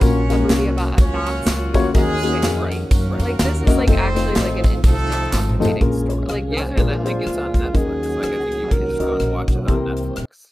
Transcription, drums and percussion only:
0.01 kick loud
0.01 ride medium
0.01 tambourine medium
0.30 snare soft
0.30 ride medium
0.30 tambourine medium
0.49 snare loud
0.49 clap medium
0.49 ride medium
0.49 tambourine medium
0.78 ride medium
0.78 tambourine medium
0.98 kick loud
0.98 ride medium
0.98 tambourine medium
1.26 ride medium
1.26 tambourine medium
1.46 snare loud
1.46 clap loud
1.46 ride medium
1.46 tambourine loud
1.74 kick loud
1.74 ride medium
1.74 tambourine medium
1.94 kick loud
1.94 ride medium
1.94 tambourine medium
2.23 ride medium
2.23 tambourine medium
2.42 snare loud
2.42 clap medium
2.42 ride medium
2.42 tambourine medium
2.71 ride medium
2.71 tambourine medium
2.91 kick loud
2.91 ride medium
2.91 tambourine medium
3.20 ride medium
3.20 tambourine medium
3.39 snare loud
3.39 clap loud
3.39 ride medium
3.39 tambourine loud
3.67 kick loud
3.67 snare soft
3.67 ride medium
3.67 tambourine medium
3.88 kick loud
3.88 ride medium
3.88 tambourine medium
4.16 snare soft
4.16 ride medium
4.16 tambourine medium
4.35 snare loud
4.35 clap medium
4.35 ride medium
4.35 tambourine medium
4.64 kick loud
4.64 ride medium
4.64 tambourine medium
4.84 kick loud
4.84 ride medium
4.84 tambourine medium
5.12 clap medium
5.12 ride medium
5.12 tambourine soft
5.33 snare medium
5.33 clap loud
5.33 tambourine loud
5.49 mid tom medium
5.62 floor tom loud
5.62 tambourine medium
5.81 kick medium
5.81 closed hi-hat medium
6.10 cross-stick soft
6.10 closed hi-hat medium
6.29 cross-stick medium
6.29 closed hi-hat medium
6.57 closed hi-hat medium
6.78 kick loud
6.78 closed hi-hat medium
7.06 closed hi-hat medium
7.26 cross-stick medium
7.26 closed hi-hat medium
7.54 kick medium
7.54 cross-stick soft
7.54 closed hi-hat medium
7.75 kick medium
7.75 closed hi-hat medium
8.03 cross-stick soft
8.03 closed hi-hat medium
8.23 cross-stick loud
8.23 closed hi-hat medium
8.52 closed hi-hat medium
8.71 kick medium
8.71 closed hi-hat medium
9.00 closed hi-hat medium
9.20 cross-stick medium
9.20 closed hi-hat medium
9.48 kick medium
9.48 closed hi-hat medium
9.68 kick medium
9.68 closed hi-hat medium
9.97 cross-stick soft
9.97 closed hi-hat medium
10.16 cross-stick medium
10.16 closed hi-hat medium

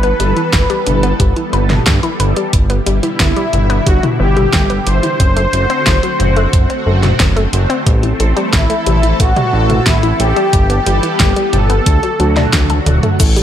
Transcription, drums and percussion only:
0.03 closed hi-hat soft
0.20 closed hi-hat medium
0.37 closed hi-hat soft
0.53 kick loud
0.53 snare loud
0.53 closed hi-hat medium
0.70 closed hi-hat soft
0.87 closed hi-hat medium
0.87 mid tom medium
1.03 closed hi-hat soft
1.20 kick loud
1.20 closed hi-hat medium
1.36 closed hi-hat soft
1.53 closed hi-hat soft
1.70 snare soft
1.70 closed hi-hat soft
1.70 mid tom medium
1.86 kick loud
1.86 snare loud
1.86 closed hi-hat medium
2.03 closed hi-hat soft
2.20 closed hi-hat medium
2.36 closed hi-hat soft
2.53 kick loud
2.53 closed hi-hat medium
2.70 closed hi-hat soft
2.86 closed hi-hat medium
3.03 closed hi-hat soft
3.20 kick loud
3.20 snare loud
3.20 closed hi-hat medium
3.37 closed hi-hat soft
3.53 closed hi-hat medium
3.53 mid tom medium
3.70 closed hi-hat soft
3.87 kick loud
3.87 closed hi-hat medium
4.03 closed hi-hat soft
4.03 mid tom medium
4.37 closed hi-hat soft
4.37 mid tom medium
4.53 kick loud
4.53 snare loud
4.53 closed hi-hat medium
4.70 closed hi-hat soft
4.87 closed hi-hat medium
5.03 closed hi-hat soft
5.20 kick loud
5.20 closed hi-hat medium
5.37 closed hi-hat soft
5.53 closed hi-hat medium
5.70 closed hi-hat soft
5.86 kick loud
5.86 snare loud
5.86 closed hi-hat medium
6.03 closed hi-hat soft
6.20 closed hi-hat medium
6.20 mid tom medium
6.37 closed hi-hat soft
6.53 kick loud
6.53 closed hi-hat medium
6.70 closed hi-hat soft
7.03 snare soft
7.03 closed hi-hat soft
7.03 mid tom medium
7.20 kick loud
7.20 snare loud
7.20 closed hi-hat medium
7.37 closed hi-hat soft
7.53 closed hi-hat medium
7.70 closed hi-hat soft
7.87 kick loud
7.87 closed hi-hat medium
8.03 closed hi-hat soft
8.20 closed hi-hat medium
8.37 closed hi-hat soft
8.53 kick loud
8.53 snare loud
8.53 closed hi-hat medium
8.70 closed hi-hat soft
8.86 closed hi-hat medium
8.86 mid tom medium
9.03 closed hi-hat soft
9.20 kick loud
9.20 closed hi-hat medium
9.37 closed hi-hat soft
9.37 mid tom medium
9.70 closed hi-hat soft
9.70 mid tom medium
9.86 kick loud
9.86 snare loud
9.86 closed hi-hat medium
10.03 closed hi-hat soft
10.20 closed hi-hat medium
10.36 closed hi-hat soft
10.53 kick loud
10.53 closed hi-hat medium
10.70 closed hi-hat soft
10.86 closed hi-hat medium
11.03 closed hi-hat soft
11.20 kick loud
11.20 snare loud
11.20 closed hi-hat medium
11.36 closed hi-hat soft
11.53 closed hi-hat medium
11.53 mid tom medium
11.70 closed hi-hat soft
11.86 kick loud
11.86 closed hi-hat medium
12.03 closed hi-hat soft
12.20 closed hi-hat soft
12.36 snare soft
12.36 closed hi-hat soft
12.36 mid tom medium
12.53 kick loud
12.53 snare loud
12.53 closed hi-hat medium
12.70 closed hi-hat soft
12.70 high tom medium
12.86 closed hi-hat medium
12.86 mid tom medium
13.03 closed hi-hat soft
13.03 mid tom medium
13.20 kick loud
13.20 closed hi-hat loud
13.20 crash loud
13.20 shaker soft
13.36 closed hi-hat soft
13.36 shaker soft

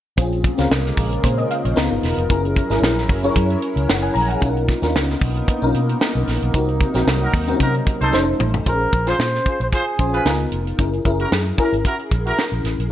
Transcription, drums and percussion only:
0.18 kick loud
0.18 closed hi-hat medium
0.32 closed hi-hat soft
0.44 kick medium
0.44 closed hi-hat medium
0.59 snare soft
0.59 closed hi-hat medium
0.72 snare loud
0.85 snare soft
0.85 closed hi-hat soft
0.97 kick medium
0.97 open hi-hat medium
1.13 closed hi-hat soft
1.24 kick medium
1.24 closed hi-hat medium
1.38 closed hi-hat soft
1.50 closed hi-hat medium
1.65 closed hi-hat medium
1.77 snare loud
2.03 snare soft
2.03 open hi-hat medium
2.18 closed hi-hat medium
2.30 kick loud
2.30 closed hi-hat medium
2.45 closed hi-hat soft
2.56 kick medium
2.56 closed hi-hat medium
2.71 snare soft
2.71 closed hi-hat medium
2.84 snare loud
2.98 snare soft
3.09 kick medium
3.09 open hi-hat medium
3.24 closed hi-hat soft
3.36 kick medium
3.36 closed hi-hat medium
3.50 closed hi-hat soft
3.62 closed hi-hat medium
3.77 closed hi-hat medium
3.90 snare loud
4.03 closed hi-hat soft
4.15 open hi-hat medium
4.30 closed hi-hat medium
4.42 kick loud
4.42 closed hi-hat medium
4.57 closed hi-hat soft
4.68 kick medium
4.68 snare soft
4.68 closed hi-hat medium
4.83 snare soft
4.83 closed hi-hat medium
4.96 snare loud
5.09 snare soft
5.09 closed hi-hat soft
5.21 kick loud
5.21 open hi-hat medium
5.36 closed hi-hat soft
5.48 kick medium
5.48 closed hi-hat medium
5.74 closed hi-hat medium
5.89 closed hi-hat medium
6.01 snare loud
6.15 closed hi-hat soft
6.27 snare soft
6.27 open hi-hat medium
6.42 closed hi-hat medium
6.54 kick loud
6.54 closed hi-hat medium
6.68 closed hi-hat soft
6.80 kick medium
6.80 closed hi-hat medium
6.95 snare soft
6.95 closed hi-hat medium
7.08 snare loud
7.34 kick loud
7.34 open hi-hat medium
7.48 closed hi-hat soft
7.60 kick loud
7.60 closed hi-hat medium
7.75 closed hi-hat soft
7.86 kick medium
7.86 closed hi-hat medium
8.01 closed hi-hat medium
8.14 snare medium
8.40 mid tom medium
8.54 floor tom medium
8.66 kick medium
8.66 closed hi-hat medium
8.92 kick medium
8.92 closed hi-hat medium
9.07 snare soft
9.07 closed hi-hat medium
9.20 snare loud
9.35 snare soft
9.46 kick medium
9.46 closed hi-hat medium
9.61 closed hi-hat soft
9.73 kick medium
9.73 closed hi-hat medium
9.99 kick medium
9.99 closed hi-hat medium
10.14 closed hi-hat soft
10.26 snare loud
10.40 closed hi-hat soft
10.52 closed hi-hat medium
10.67 closed hi-hat medium
10.79 kick medium
10.79 closed hi-hat medium
10.93 closed hi-hat soft
11.05 kick medium
11.05 closed hi-hat medium
11.19 closed hi-hat medium
11.32 snare loud
11.46 closed hi-hat soft
11.58 kick medium
11.58 closed hi-hat medium
11.73 closed hi-hat soft
11.85 kick medium
11.85 closed hi-hat medium
11.99 closed hi-hat soft
12.11 kick medium
12.11 closed hi-hat medium
12.26 closed hi-hat medium
12.39 snare loud
12.53 closed hi-hat soft
12.65 snare soft
12.65 closed hi-hat medium
12.80 closed hi-hat medium

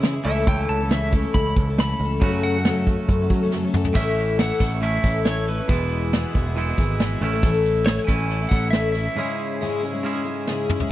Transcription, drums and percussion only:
0.03 snare loud
0.03 open hi-hat medium
0.03 shaker medium
0.27 shaker medium
0.47 kick loud
0.47 open hi-hat medium
0.47 shaker medium
0.69 shaker medium
0.91 snare loud
0.91 open hi-hat medium
0.91 shaker loud
1.13 kick medium
1.13 shaker medium
1.34 kick medium
1.34 open hi-hat medium
1.34 shaker medium
1.56 kick medium
1.56 shaker medium
1.78 snare loud
1.78 open hi-hat medium
1.78 shaker medium
1.99 shaker medium
2.21 kick loud
2.21 open hi-hat medium
2.21 shaker medium
2.44 shaker medium
2.65 snare loud
2.65 shaker loud
2.87 kick medium
2.87 shaker medium
3.08 kick medium
3.08 open hi-hat medium
3.08 shaker loud
3.30 kick medium
3.30 shaker medium
3.51 snare medium
3.51 shaker medium
3.74 mid tom medium
3.74 shaker medium
3.84 floor tom medium
3.95 kick medium
3.95 crash loud
4.17 ride medium
4.39 snare loud
4.39 ride medium
4.60 kick medium
4.60 ride medium
4.82 ride medium
5.03 kick medium
5.03 ride medium
5.25 snare loud
5.25 ride medium
5.47 ride medium
5.69 kick loud
5.69 ride medium
5.91 ride medium
6.13 snare loud
6.13 ride medium
6.35 kick medium
6.35 ride medium
6.57 ride medium
6.78 kick medium
6.78 ride medium
7.00 snare loud
7.00 ride medium
7.22 ride medium
7.43 kick loud
7.43 ride medium
7.43 shaker medium
7.65 ride medium
7.65 shaker medium
7.86 snare loud
7.86 ride loud
7.86 shaker medium
8.08 kick medium
8.08 ride medium
8.08 shaker medium
8.30 ride medium
8.30 shaker medium
8.51 kick medium
8.51 ride medium
8.51 shaker loud
8.73 snare loud
8.73 ride medium
8.73 shaker medium
8.94 ride medium
8.94 shaker loud
10.47 snare medium
10.69 mid tom medium
10.80 floor tom medium

